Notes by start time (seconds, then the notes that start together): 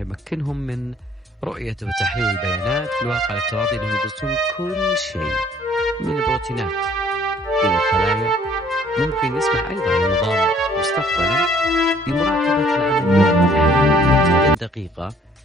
1.87 G5
2.10 F5
2.35 D#5
2.58 D5
2.82 C5
3.05 F5
3.28 D#5
3.52 D5
3.75 C5
4.21 D#5
4.68 D5
5.14 C5
5.61 A#4
6.06 A4
6.53 G4
7.46 A4 D5
7.69 C5
7.92 A#4
8.15 A4
8.37 G4
8.61 C5
8.84 A#4
9.07 A4
9.30 G4 A#4
9.77 A#4 C5
10.00 D5
10.23 A4 E5
10.46 C#5
10.69 G4 D5
10.92 E5
11.16 F4
11.62 E4
12.09 D4 D5
12.32 C5
12.55 A#4
12.78 A4
13.01 G2 G3 D4 A#4
13.24 F2 F3
13.48 D#2 D#3 G4
13.71 D2 D3
13.94 C2 C3
14.17 F2 F3
14.41 D#2 D#3